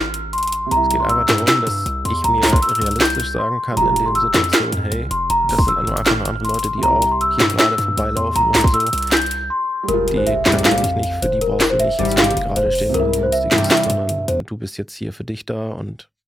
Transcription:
Already playing: 808-style bass G#1, felt piano G3 G#3 F4, celesta F6
0.14 closed hi-hat
0.33 celesta C6, closed hi-hat
0.38 closed hi-hat
0.43 closed hi-hat
0.47 closed hi-hat
0.52 closed hi-hat
0.66 felt piano C3
0.71 808-style bass C2, felt piano G3, celesta A#5, closed hi-hat
0.77 felt piano E4
0.91 closed hi-hat
1.00 celesta C6
1.09 celesta E6, closed hi-hat
1.28 808-style bass G2, snare, clap, closed hi-hat
1.38 closed hi-hat
1.48 celesta E6, snare, clap, closed hi-hat
1.67 808-style bass G2, closed hi-hat
1.86 808-style bass C2, closed hi-hat
2.05 808-style bass E2, celesta C6, closed hi-hat
2.24 808-style bass C2, celesta A#5, closed hi-hat
2.43 808-style bass C2, snare, clap, closed hi-hat, open hi-hat
2.50 celesta C6, kick, closed hi-hat
2.56 closed hi-hat
2.62 celesta E6, closed hi-hat
2.69 closed hi-hat
2.75 closed hi-hat
2.81 808-style bass C2, closed hi-hat
2.86 closed hi-hat
2.91 closed hi-hat
2.96 closed hi-hat
3.00 celesta G6, snare, clap, closed hi-hat
3.05 closed hi-hat
3.10 closed hi-hat
3.15 closed hi-hat
3.20 closed hi-hat
3.39 celesta C6
3.72 felt piano G3
3.77 808-style bass F1, felt piano G#3, celesta A#5, closed hi-hat
3.82 felt piano F4
3.96 closed hi-hat
4.06 808-style bass G#1, celesta C6
4.15 celesta E6, closed hi-hat
4.20 808-style bass F1
4.34 808-style bass F2, snare, clap, closed hi-hat
4.44 closed hi-hat
4.53 celesta F6, snare, clap, closed hi-hat
4.72 808-style bass F2, closed hi-hat
4.92 808-style bass C2, closed hi-hat
5.11 808-style bass F1, celesta C6, closed hi-hat
5.30 808-style bass F1, celesta A#5, closed hi-hat
5.49 808-style bass F1, open hi-hat
5.58 celesta C6, kick
5.68 celesta E6, closed hi-hat
5.87 808-style bass G#1, closed hi-hat
5.97 closed hi-hat
6.06 celesta F6, snare, clap, closed hi-hat
6.25 closed hi-hat
6.45 celesta C6, closed hi-hat
6.49 closed hi-hat
6.54 closed hi-hat
6.59 closed hi-hat
6.64 closed hi-hat
6.78 felt piano C3
6.83 808-style bass C2, felt piano G3, celesta A#5, closed hi-hat
6.88 felt piano E4
7.02 closed hi-hat
7.12 celesta C6
7.21 celesta E6, closed hi-hat
7.40 808-style bass G2, snare, clap, closed hi-hat
7.50 closed hi-hat
7.59 celesta E6, snare, clap, closed hi-hat
7.78 808-style bass G2, closed hi-hat
7.97 808-style bass C2, closed hi-hat
8.16 808-style bass E2, celesta C6, closed hi-hat
8.36 808-style bass C2, celesta A#5, closed hi-hat
8.55 808-style bass C2, snare, clap, closed hi-hat, open hi-hat
8.61 celesta C6, kick, closed hi-hat
8.67 closed hi-hat
8.74 celesta E6, closed hi-hat
8.80 closed hi-hat
8.87 closed hi-hat
8.93 808-style bass C2, closed hi-hat
8.98 closed hi-hat
9.02 closed hi-hat
9.07 closed hi-hat
9.12 celesta G6, snare, clap, closed hi-hat
9.17 closed hi-hat
9.22 closed hi-hat
9.26 closed hi-hat
9.31 closed hi-hat
9.50 celesta C6
9.83 felt piano G3
9.88 808-style bass F1, felt piano G#3, celesta A#4, closed hi-hat, impact
9.93 felt piano F4
10.08 closed hi-hat
10.17 808-style bass G#1, celesta C5
10.27 celesta E5, closed hi-hat
10.31 808-style bass F1
10.46 analog polysynth C2 G#2 G3, 808-style bass F2, snare, clap, closed hi-hat
10.52 closed hi-hat
10.59 closed hi-hat
10.65 celesta F5, snare, clap, closed hi-hat
10.71 closed hi-hat
10.78 closed hi-hat
10.84 808-style bass F2, closed hi-hat
11.03 closed hi-hat
11.22 808-style bass F1, celesta C5, closed hi-hat
11.41 celesta A#4, closed hi-hat
11.60 snare, clap, closed hi-hat
11.70 celesta C5
11.79 celesta E5, closed hi-hat
11.99 808-style bass G#1, analog polysynth C2 G#2 G3, closed hi-hat
12.05 closed hi-hat
12.11 closed hi-hat
12.18 celesta F5, snare, clap, closed hi-hat
12.24 closed hi-hat
12.31 closed hi-hat
12.37 808-style bass F1, closed hi-hat
12.56 808-style bass F1, celesta C5, closed hi-hat
12.66 808-style bass F1
12.75 open hi-hat
12.85 808-style bass C2
12.89 felt piano C3
12.94 808-style bass C2, felt piano G3, celesta A#4, closed hi-hat
12.99 felt piano E4
13.13 closed hi-hat
13.23 celesta C5
13.32 celesta E5, closed hi-hat
13.51 analog polysynth E2 C3 G3, 808-style bass G2, snare, clap, closed hi-hat
13.58 closed hi-hat
13.64 closed hi-hat
13.70 celesta E5, snare, clap, closed hi-hat
13.77 closed hi-hat
13.83 closed hi-hat
13.90 808-style bass G2, closed hi-hat
14.09 closed hi-hat
14.28 808-style bass E2, celesta C5, closed hi-hat

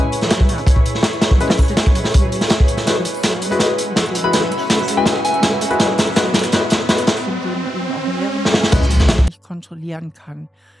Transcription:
Already playing: ambient pad E4 G#4 B4 C#5, synth bell G#5, riser
0.12 closed hi-hat, open hi-hat
0.21 snare, closed hi-hat
0.31 snare, closed hi-hat
0.40 kick, snare
0.49 closed hi-hat
0.58 closed hi-hat
0.66 kick, closed hi-hat
0.76 kick
0.86 closed hi-hat
0.95 snare
1.03 snare, closed hi-hat
1.13 closed hi-hat
1.21 snare, closed hi-hat
1.31 kick
1.40 grand piano G#3 C#4 E4 B4, closed hi-hat
1.50 snare, closed hi-hat
1.58 kick, closed hi-hat
1.68 closed hi-hat
1.77 snare, closed hi-hat
1.86 kick, closed hi-hat
1.95 snare, closed hi-hat
2.04 snare
2.14 kick, closed hi-hat
2.32 closed hi-hat
2.41 snare, closed hi-hat
2.50 snare, closed hi-hat
2.60 kick
2.68 closed hi-hat
2.77 snare, closed hi-hat
2.87 grand piano G#3 E4 F#4 B4, ambient pad C#4 F#4 E5, snare, closed hi-hat
3.05 closed hi-hat, open hi-hat
3.14 closed hi-hat
3.23 snare, closed hi-hat
3.33 snare
3.42 closed hi-hat
3.51 grand piano G#3 E4 F#4 B4, closed hi-hat
3.59 grand piano G#3 E4 F#4 B4, snare, closed hi-hat
3.78 closed hi-hat
3.96 snare, closed hi-hat
4.06 closed hi-hat
4.15 closed hi-hat
4.24 grand piano G#3 E4 F#4 B4, synth bell B5
4.33 grand piano G#3 E4 F#4 B4, snare, closed hi-hat
4.43 snare
4.52 closed hi-hat
4.70 snare, closed hi-hat
4.79 closed hi-hat
4.88 snare, closed hi-hat
4.97 grand piano G#3 E4 F#4 B4, synth bell G#5
5.06 grand piano G#3 E4 F#4 B4, snare, closed hi-hat
5.16 snare
5.25 synth bell G#5, closed hi-hat
5.34 closed hi-hat
5.43 snare, closed hi-hat
5.61 closed hi-hat
5.70 grand piano G#3 E4 F#4 B4, closed hi-hat
5.79 grand piano G#3 E4 F#4 B4, snare, closed hi-hat
5.98 snare, closed hi-hat, open hi-hat
6.07 closed hi-hat
6.16 grand piano G#3 E4 F#4 B4, snare, closed hi-hat
6.25 snare
6.34 snare, closed hi-hat
6.39 snare, closed hi-hat
6.43 snare, closed hi-hat
6.52 grand piano G#3 E4 F#4 B4, snare, closed hi-hat
6.70 snare, closed hi-hat
6.89 grand piano G#3 E4 F#4 B4, snare, closed hi-hat, open hi-hat
6.98 closed hi-hat
7.07 snare, closed hi-hat
7.17 open hi-hat
8.45 snare
8.54 snare
8.63 snare
8.72 808-style bass C#2, grand piano G#3 C#4 E4 B4, ambient pad E4 G#4 C#5, kick, closed hi-hat, crash, impact
8.90 closed hi-hat, open hi-hat
9.00 808-style bass C#2, snare, closed hi-hat
9.09 snare, closed hi-hat
9.18 kick, snare

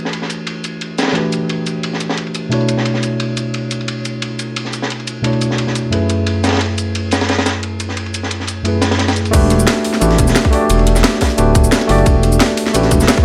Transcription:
Already playing: tine electric piano E3 A3 D4 F#4 G4 B4
0.05 snare
0.13 closed hi-hat, ride
0.22 snare
0.30 closed hi-hat, ride, shaker
0.47 closed hi-hat, ride
0.64 closed hi-hat, ride, shaker
0.81 closed hi-hat, ride
0.98 snare, closed hi-hat, ride, shaker
1.03 snare, ride
1.07 snare, ride
1.11 tine electric piano E3 A3, snare, ride
1.15 tine electric piano D4 F#4 G4 B4, closed hi-hat, ride
1.32 closed hi-hat, ride, shaker
1.49 closed hi-hat, ride
1.66 closed hi-hat, ride, shaker
1.83 closed hi-hat, ride
1.93 snare
2.00 closed hi-hat, ride, shaker
2.10 snare
2.17 closed hi-hat, ride
2.27 ride
2.35 closed hi-hat, ride, shaker
2.49 tine electric piano B2 A3 D4 E4 F#4, closed hi-hat, ride
2.54 tine electric piano C#5
2.61 ride
2.69 closed hi-hat, ride, shaker
2.78 snare
2.85 closed hi-hat, ride
2.94 snare
3.03 closed hi-hat, ride, shaker
3.20 closed hi-hat, ride
3.37 closed hi-hat, ride, shaker
3.54 closed hi-hat, ride
3.71 closed hi-hat, ride, shaker
3.81 ride
3.88 closed hi-hat, ride
4.05 closed hi-hat, ride, shaker
4.22 closed hi-hat, ride
4.39 closed hi-hat, ride, shaker
4.56 closed hi-hat, ride
4.65 snare
4.73 closed hi-hat, ride, shaker
4.82 snare
4.90 closed hi-hat, ride
5.00 ride
5.07 closed hi-hat, ride, shaker
5.22 tine electric piano B2 A3 D4 E4 F#4, closed hi-hat, ride
5.27 tine electric piano C#5
5.33 ride
5.41 closed hi-hat, ride, shaker
5.51 snare
5.58 closed hi-hat, ride
5.67 snare
5.75 closed hi-hat, ride, shaker
5.90 tine electric piano F#2 A3 C#4 E4 G#4, closed hi-hat, ride
5.95 tine electric piano B4
6.10 closed hi-hat, ride, shaker
6.26 closed hi-hat, ride
6.44 snare, closed hi-hat, ride, shaker
6.48 snare, ride
6.53 snare, ride
6.57 snare, ride
6.61 closed hi-hat, ride
6.78 closed hi-hat, ride, shaker
6.95 closed hi-hat, ride
7.11 snare, closed hi-hat, ride, shaker
7.21 snare, ride
7.29 snare, closed hi-hat, ride
7.38 snare, ride
7.46 snare, closed hi-hat, ride, shaker
7.63 closed hi-hat, ride
7.80 closed hi-hat, ride, shaker
7.89 snare
7.97 closed hi-hat, ride
8.06 ride
8.14 closed hi-hat, ride, shaker
8.23 snare
8.31 closed hi-hat, ride
8.40 snare
8.47 closed hi-hat, ride, shaker
8.63 tine electric piano F#2 A3 C#4 E4 G#4, closed hi-hat, ride
8.68 tine electric piano B4
8.82 snare, closed hi-hat, ride, shaker
8.91 snare, ride
8.99 snare, closed hi-hat, ride
9.08 snare, ride, shaker
9.16 closed hi-hat, shaker
9.25 ride, shaker
9.31 analog synth bass E1, tine electric piano A3 D4 F#4 G4, kick, closed hi-hat, crash, ride, shaker
9.36 tine electric piano B4
9.50 closed hi-hat, ride, shaker
9.60 shaker
9.67 snare, closed hi-hat, ride
9.84 open hi-hat, ride
9.94 snare
10.00 analog synth bass A1, tine electric piano A3 D4 F#4 G4 B4, closed hi-hat, ride, shaker
10.11 snare
10.19 analog synth bass E1, kick, closed hi-hat, ride, shaker
10.28 snare, shaker
10.36 snare, closed hi-hat, ride, shaker
10.45 kick, ride
10.51 tine electric piano A3 D4 F#4 G4, open hi-hat, ride
10.55 tine electric piano D5
10.70 analog synth bass E1, closed hi-hat, ride, shaker
10.79 ride
10.87 closed hi-hat, ride, shaker
10.96 snare, shaker
11.04 snare, closed hi-hat, ride
11.13 snare
11.21 kick, snare, open hi-hat, ride
11.30 snare
11.37 analog synth bass D1, tine electric piano A3 D4 F#4 G4 B4, closed hi-hat, ride, shaker
11.55 kick, closed hi-hat, ride, shaker
11.64 shaker
11.72 snare, closed hi-hat, ride, shaker
11.81 snare
11.87 analog synth bass F#1, tine electric piano A3 D4 F#4 G4, open hi-hat, ride
11.92 tine electric piano D5
11.98 ride
12.06 analog synth bass E1, kick, closed hi-hat, ride, shaker
12.23 closed hi-hat, ride, shaker
12.32 shaker
12.40 snare, closed hi-hat, ride
12.57 open hi-hat, ride
12.66 snare
12.73 analog synth bass A1, tine electric piano A3 D4 F#4 G4 B4, closed hi-hat, ride, shaker
12.83 snare
12.91 analog synth bass E1, kick, closed hi-hat, ride, shaker
13.00 snare, shaker
13.08 snare, closed hi-hat, ride, shaker
13.18 kick, ride

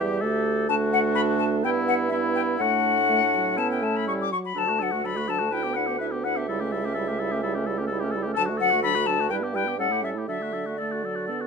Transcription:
Already playing: bassoon E2, clarinet G4, oboe G4, flute E5
0.00 french horn G3
0.21 bassoon D2, french horn A3, clarinet G4, oboe A4
0.69 bassoon D2, french horn A3, clarinet D4, oboe F#4, flute A5
0.93 flute F#5
1.15 flute B5
1.38 flute A5
1.63 bassoon G2, french horn B3, clarinet E4, oboe E4, flute G5
1.88 flute F#5
2.09 french horn B3, clarinet E4, oboe E4, flute E5
2.35 flute G5
2.57 bassoon A2, french horn A3, clarinet D4, flute F#5
2.62 oboe F#4
3.09 french horn A3
3.34 french horn F#3
3.57 french horn B3, clarinet C#4, oboe E4, flute A5
3.70 flute G5
3.82 french horn A3, flute A5
3.96 flute B5
4.07 french horn G3, flute C#6
4.20 flute D6
4.32 french horn F#3, flute C#6
4.45 flute B5
4.55 bassoon D2, french horn F#3, clarinet D4, oboe A4, flute A5
4.66 french horn A3, clarinet F#4, oboe F#4
4.79 french horn F#3, clarinet D4, oboe A4, flute F#5
4.91 french horn A3, oboe F#4, clarinet F#4
5.04 french horn F#3, clarinet D4, oboe A4, flute B5
5.16 french horn A3, clarinet F#4, oboe F#4
5.28 french horn F#3, clarinet D4, oboe A4, flute A5
5.39 french horn A3, oboe F#4, clarinet F#4
5.51 french horn D4, clarinet E4, oboe B4, flute G5
5.63 french horn B3, clarinet D4, oboe G4
5.74 french horn D4, clarinet E4, oboe B4, flute F#5
5.87 french horn B3, clarinet D4, oboe G4
5.98 french horn D4, clarinet E4, oboe B4, flute E5
6.12 french horn B3, clarinet D4, oboe G4
6.23 french horn D4, clarinet E4, oboe B4, flute F#5
6.36 french horn B3, clarinet D4, oboe G4, flute E5
6.48 bassoon C#2, french horn G3, clarinet E4, oboe A4
6.60 french horn A3, clarinet C#4, oboe G4
6.72 french horn G3, clarinet E4, oboe A4
6.84 french horn A3, clarinet C#4, oboe G4
6.94 french horn G3, clarinet E4, oboe A4
7.07 french horn A3, clarinet C#4, oboe G4
7.19 french horn G3, clarinet E4, oboe A4
7.31 french horn A3, clarinet C#4, oboe G4
7.43 french horn G3, clarinet E4, oboe A4
7.54 french horn A3, clarinet C#4, oboe G4
7.66 french horn G3, clarinet E4, oboe A4
7.77 french horn A3, clarinet C#4, oboe G4
7.87 french horn G3, oboe A4
7.92 clarinet E4
8.00 french horn A3, clarinet C#4, oboe G4
8.11 french horn G3, oboe A4
8.16 clarinet E4
8.22 french horn A3, oboe G4
8.27 clarinet C#4
8.34 bassoon D2, french horn F#3, oboe A4, flute A5
8.38 clarinet D4
8.45 french horn A3, oboe F#4
8.49 clarinet F#4
8.57 french horn F#3, clarinet D4, oboe A4, flute F#5
8.70 french horn A3, oboe F#4, clarinet F#4
8.82 french horn F#3, clarinet D4, oboe A4, flute B5
8.95 french horn A3, oboe F#4, clarinet F#4
9.06 french horn F#3, clarinet D4, oboe A4, flute A5
9.19 french horn A3, oboe F#4, clarinet F#4
9.29 bassoon G2, french horn G3, clarinet E4, oboe B4, flute G5
9.42 french horn B3, clarinet G4, oboe G4
9.54 french horn G3, clarinet E4, oboe B4, flute G5
9.67 french horn B3, clarinet G4, oboe G4
9.78 bassoon A2, french horn G3, clarinet C#4, oboe A4, flute F#5
9.90 french horn A3, clarinet E4, oboe G4
10.02 french horn G3, clarinet C#4, oboe A4, flute E5
10.15 french horn A3, clarinet E4, oboe G4
10.27 bassoon D3, french horn F#3, clarinet D4, oboe A4, flute E5
10.40 french horn A3, clarinet F#4, oboe F#4
10.52 french horn F#3, clarinet D4, oboe A4
10.65 french horn A3, oboe F#4, clarinet F#4
10.78 french horn A3, clarinet D4, oboe A4, flute D5
10.91 oboe F#4, clarinet F#4
11.04 french horn F#3, clarinet D4, oboe A4
11.15 oboe F#4, clarinet F#4
11.27 french horn B3, clarinet D4, oboe A4
11.40 clarinet F#4, oboe F#4

